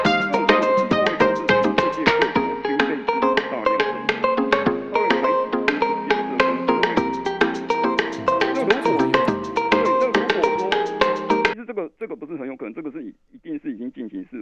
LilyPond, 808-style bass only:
\new Staff \with { instrumentName = "808-style bass" } { \clef bass \time 4/4 \key f \minor \tempo 4 = 104 f,,8. ees,,8. aes,,8. r4 r16 aes,,8 | bes,,1 | aes,,1 | c,1 |
f,,1 | }